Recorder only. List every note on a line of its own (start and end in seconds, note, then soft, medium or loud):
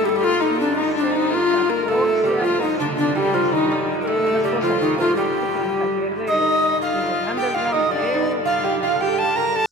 0.05 0.11 G4 medium
0.05 0.17 A4 medium
0.16 0.25 G4 medium
0.24 0.43 F4 loud
0.42 0.60 D#4 medium
0.60 0.80 D4 medium
0.78 0.96 D#4 loud
0.97 1.17 D4 medium
1.16 1.35 D#4 medium
1.34 1.71 F4 medium
1.70 1.90 A#4 loud
1.88 2.24 A4 loud
2.25 2.42 G4 medium
2.43 2.60 F4 medium
2.61 2.78 D#4 medium
2.79 2.85 D4 medium
2.98 3.19 D4 medium
3.17 3.36 G4 medium
3.34 3.53 F4 medium
3.54 3.80 D#4 medium
4.01 4.09 A#4 medium
4.07 4.43 A4 loud
4.44 4.61 G4 medium
4.62 4.79 F4 medium
4.81 4.98 D#4 medium
4.99 5.15 F4 medium
5.16 6.04 G4 medium
6.27 6.78 D#5 medium
6.82 7.33 F5 medium
7.37 7.56 G5 medium
7.54 7.74 F5 medium
7.72 7.93 D#5 medium
7.91 8.32 D5 medium
8.45 8.79 F5 medium
8.83 9.02 F5 medium
9.01 9.20 G5 loud
9.19 9.38 A5 loud
9.36 9.57 A#5 loud
9.56 9.66 A5 loud